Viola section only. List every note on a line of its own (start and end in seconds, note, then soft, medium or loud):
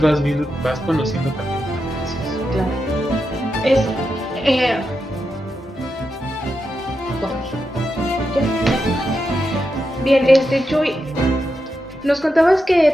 0.00 0.23 C5 medium
0.48 0.78 E3 medium
0.81 0.92 G3 medium
0.92 1.13 A3 medium
1.13 1.21 F3 medium
1.34 1.67 G3 medium
1.67 1.72 F3 medium
1.78 2.22 E3 medium
2.22 2.44 D3 medium
2.44 2.66 B3 medium
2.66 2.88 C3 medium
2.88 3.10 D3 medium
3.10 3.14 A3 medium
3.10 3.14 C4 medium
3.32 3.36 C3 medium
3.32 3.36 E3 medium
3.42 3.47 A3 medium
3.42 3.46 C4 medium
3.53 3.58 E3 medium
3.53 3.58 A3 medium
3.64 3.69 C3 medium
3.64 3.69 E3 medium
3.74 3.79 A3 medium
3.74 3.79 C4 medium
3.85 3.90 E3 medium
3.85 3.90 A3 medium
3.96 4.01 D3 medium
3.96 4.01 F3 medium
4.07 4.12 A3 medium
4.07 4.12 D4 medium
4.30 4.35 D3 medium
4.30 4.35 F3 soft
4.42 4.46 G3 medium
4.42 4.46 B3 medium
4.64 4.69 D3 soft
4.75 4.80 G3 medium
4.75 4.80 B3 medium
4.87 4.95 D3 medium
5.10 5.31 F3 medium
5.32 5.54 G3 medium
5.55 5.77 F3 medium
5.77 5.85 G3 soft
5.77 5.85 C4 soft
5.99 6.08 G3 soft
5.99 6.07 C4 soft
6.22 6.30 G3 soft
6.22 6.30 C4 soft
6.44 6.52 G3 medium
6.44 6.52 C4 medium
6.65 6.73 G3 soft
6.65 6.73 C4 soft
6.87 6.95 G3 soft
6.87 6.95 C4 soft
7.09 7.17 G#3 medium
7.09 7.17 D4 medium
7.30 7.39 G#3 medium
7.30 7.38 D4 medium
7.53 7.61 G#3 medium
7.53 7.61 D4 medium
7.75 7.83 G#3 medium
7.75 7.83 D4 medium
7.97 8.05 G#3 medium
7.97 8.05 D4 medium
8.19 8.27 G#3 medium
8.19 8.27 D4 medium
8.40 8.48 A3 medium
8.40 8.48 C4 medium
8.62 8.70 A3 medium
8.62 8.70 C4 medium
8.84 8.93 A3 medium
8.84 8.92 D4 medium
9.06 9.14 A3 medium
9.06 9.15 D4 medium
9.29 9.37 F3 medium
9.29 9.37 B3 medium
9.52 9.60 F3 medium
9.52 9.60 B3 medium
9.75 9.83 E3 medium
9.75 9.83 C4 medium
9.98 10.06 E3 soft
9.98 10.06 C4 medium
10.21 10.29 E3 soft
10.21 10.29 C4 soft
10.45 10.53 E3 soft
10.45 10.53 C4 soft
10.70 10.78 E3 soft
10.70 10.78 C4 medium
10.94 11.02 E3 soft
10.94 11.02 C4 soft
11.17 11.44 E3 medium
11.17 11.44 C4 medium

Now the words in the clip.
vas viendo, vas conociendo también diferencias. Claro es eh, corte. Ya, Bien, este Chuy, nos contabas que